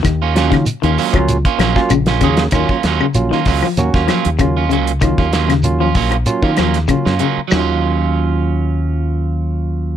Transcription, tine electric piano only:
X:1
M:4/4
L:1/16
Q:"Swing 16ths" 1/4=96
K:Ebm
V:1 name="Tine electric piano"
z2 [G,B,DF]2 z3 [G,B,DF] z3 [G,B,DF] z2 [G,B,DA] z | [G,B,DF] z3 [G,B,DF] z3 [G,B,DG] z3 [G,B,DF] z3 | [G,B,DF] z3 [G,B,DF] z3 [G,B,DF] z3 [G,B,DF] z3 | [G,B,DF]16 |]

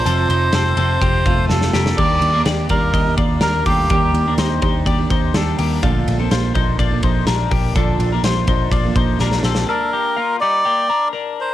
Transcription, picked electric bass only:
X:1
M:4/4
L:1/8
Q:1/4=125
K:Eblyd
V:1 name="Picked electric bass" clef=bass
F,,, F,,, F,,, F,,, F,,, F,,, F,,, F,,, | E,, E,, E,, E,, E,, E,, E,, E,, | E,, E,, E,, E,, E,, E,, E,, E,, | B,,, B,,, B,,, B,,, B,,, B,,, B,,, B,,, |
B,,, B,,, B,,, B,,, B,,, B,,, B,,, B,,, | z8 |]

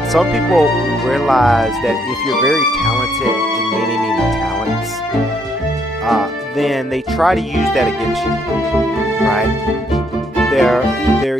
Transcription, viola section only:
X:1
M:3/4
L:1/8
Q:1/4=129
K:Dm
V:1 name="Viola section"
[F,D]6 | z2 [G,G]2 [G,G]2 | z2 [G,E]2 [G,E]2 | [F,D]2 [A,D]2 [A,^C]2 |
z2 [A,D]2 [A,D]2 | [A,F] [A,F] [A,F] [A,F] [A,F] [A,F] | [A,G] [A,G] [A,G] [A,G] [A,G] [A,G] | [A,F] [A,F] [A,F] [A,F] [A,F] [A,F] |]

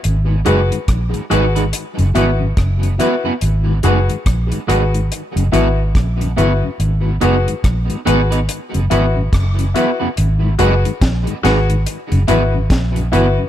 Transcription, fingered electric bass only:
X:1
M:4/4
L:1/16
Q:"Swing 16ths" 1/4=71
K:G#m
V:1 name="Fingered electric bass" clef=bass
G,,,2 F,,, z A,,, z G,,,2 z F,,, G,,,2 F,,,2 z2 | G,,,2 F,,, z A,,, z G,,,2 z F,,, G,,,2 A,,,2 =G,,, z | G,,,2 F,,, z A,,, z G,,,2 z F,,, G,,,2 F,,,2 z2 | G,,,2 F,,, z A,,, z G,,,2 z F,,, G,,,2 A,,,2 =G,,, z |]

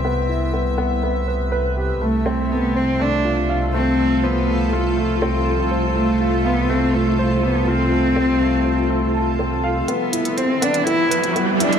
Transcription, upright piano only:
X:1
M:4/4
L:1/8
Q:1/4=122
K:Flyd
V:1 name="Upright piano"
B, E B, B, B, B B G | A, C A, c A, F f A, | A, c A, F A, C A, c | A, F f A, A, c A, F |
A, C A, c A, a C f | B, E c B, B, B B, E |]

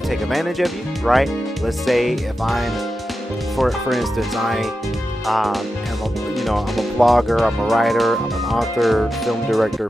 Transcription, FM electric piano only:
X:1
M:4/4
L:1/16
Q:"Swing 16ths" 1/4=98
K:Ab
V:1 name="FM electric piano"
[A,DEB]6 z [A,DEB] [A,DEB]6 z2 | z [A,EG_c=c]3 z [A,EGc]4 z [A,EGc]4 z [A,EGc] | z3 [A,E_GBc]4 z [A,EG_c=c]3 z [A,EGc]4 | z [A,DFc]3 z [A,DF_c=c]4 z [A,DFB]4 z [A,DFc] |]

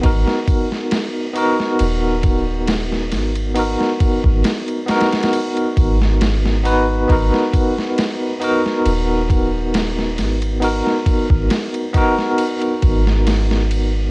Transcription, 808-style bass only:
X:1
M:4/4
L:1/16
Q:"Swing 16ths" 1/4=68
K:G#m
V:1 name="808-style bass" clef=bass
G,,, z6 z D,,,6 G,,,2- | G,,, z2 G,,, z6 G,,,6 | G,,, z6 z D,,,6 G,,,2- | G,,, z2 G,,, z6 G,,,6 |]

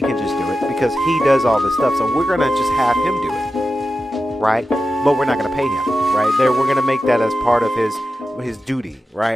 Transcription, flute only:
X:1
M:4/4
L:1/8
Q:"Swing" 1/4=103
K:C#m
V:1 name="Flute"
g3 ^b c' d' c'2 | ^b3 g g3 z | a3 ^b c' d' c'2 | ^b6 z2 |]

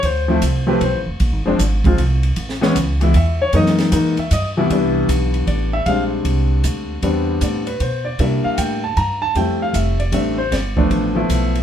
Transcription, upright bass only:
X:1
M:3/4
L:1/8
Q:"Swing" 1/4=154
K:Bblyd
V:1 name="Upright bass" clef=bass
D,,2 C,,2 (3=B,,, A,,, F,,, | (3B,,, _A,,, F,,, A,,,2 C,,2 | A,,,2 ^C,,2 E,,2 | _G,,2 _A,, z =G,,2 |
[K:C] C,,2 B,,,2 A,,,2 | _B,,,2 C,,2 D,,2 | E,,2 A,,2 B,,2 | C, z A,,2 G,,2 |
F,,2 F,,,2 A,,,2 | G,,,2 A,,,2 B,,,2 |]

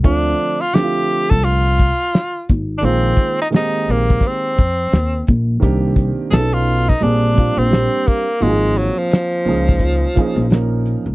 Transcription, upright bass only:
X:1
M:4/4
L:1/16
Q:"Swing 16ths" 1/4=86
K:Bbmix
V:1 name="Upright bass" clef=bass
D,,2 z4 z C,,4 z3 A,,,2 | B,,,2 z4 B,,,2 z2 F,,2 E,,2 B,,,2 | C,,3 z =B,,,4 _B,,,3 B,,,2 z3 | A,,,3 z3 _D,,4 z B,,,4 D,, |]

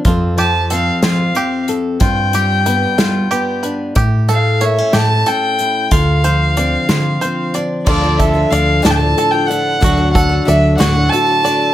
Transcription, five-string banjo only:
X:1
M:6/8
L:1/8
Q:3/8=61
K:Dm
V:1 name="Five-string banjo"
F G A F G2 | F G =B F G B | G A ^c G A2 | F c d F c d |
F A d D A2 | ^F A d F A d |]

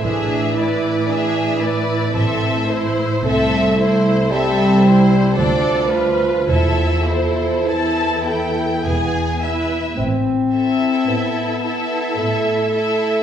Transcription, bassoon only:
X:1
M:3/4
L:1/16
Q:1/4=54
K:Am
V:1 name="Bassoon" clef=bass
E,8- E,3 z | A,4 G,4 F,4 | F,4 E,6 z2 | C4 B,4 A,4 |]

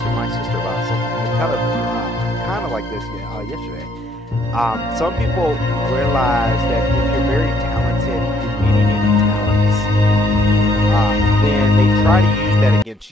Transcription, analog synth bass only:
X:1
M:5/4
L:1/8
Q:1/4=70
K:Fphr
V:1 name="Analog synth bass" clef=bass
B,, B,, B,, B,, B, B,, z4 | [K:Bbm] B,, B, B,, B,, B,, B,, B,, B,, B,, B,, | A,, A, A,, A,, A,, A,, A,, A,, A,, A,, |]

